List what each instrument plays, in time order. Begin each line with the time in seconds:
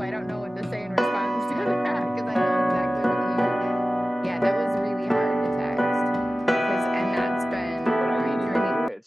Already playing: upright bass B1, grand piano F#3 B3 D4
0.29 upright bass B1
0.63 upright bass B1
0.98 grand piano B3 D4 F#4 B4
1.50 upright bass B1
1.66 upright bass B1, grand piano B3 D4 F#4 B4
2.01 upright bass A1
2.35 upright bass B1, grand piano B3 D4 F#4 C#5
2.70 upright bass C#2
3.04 upright bass B1, grand piano B3 D4 F#4 B4
3.38 upright bass B1, grand piano B2 B3 D4 G4 B4
4.24 upright bass B1
4.42 upright bass B1, grand piano B3 D4 G4 D5
4.77 upright bass B1
5.10 upright bass B1, grand piano B3 D4 G4 A4
5.45 upright bass C#2
5.78 upright bass B1, grand piano B3 D4 G4 B4
6.14 upright bass D2
6.48 upright bass E2, grand piano B2 B3 E4 G4 B4
7.00 upright bass E2
7.17 upright bass E2, grand piano B3 E4 G4 B4
7.51 upright bass D2
7.85 upright bass E2, grand piano B3 E4 G4 A4
8.20 upright bass F#2
8.55 upright bass E2, grand piano B3 E4 G4 B4